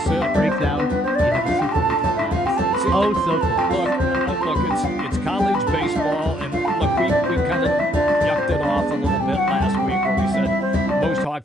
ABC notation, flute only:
X:1
M:4/4
L:1/16
Q:"Swing" 1/4=214
K:Ddor
V:1 name="Flute"
g2 e2 d2 c3/2 c/2 z2 B2 B2 c2 | d2 e2 f2 g2 a4 a2 e2 | f2 g2 a2 b2 c'2 c'2 c'2 b2 | a2 g2 f2 d2 c4 a2 c'2 |
b2 g2 f2 z6 g2 b2 | a2 f2 d2 z6 f3/2 b/2 a2 | g2 e2 d2 c2 B2 c2 d2 e2 | d6 c2 d6 z2 |
[K:Ador] a3/2 a/2 g2 f2 g2 a2 g2 f2 e2 | g2 e2 e2 c2 e2 d2 c4 |]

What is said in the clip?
City. breaks down, and you'd have a super regional in Iowa City. See, oh, that- so close. Look, uh, uh, look, it's it's college baseball, and look, we we kind of yucked it off a little bit last week, where we said most Hawk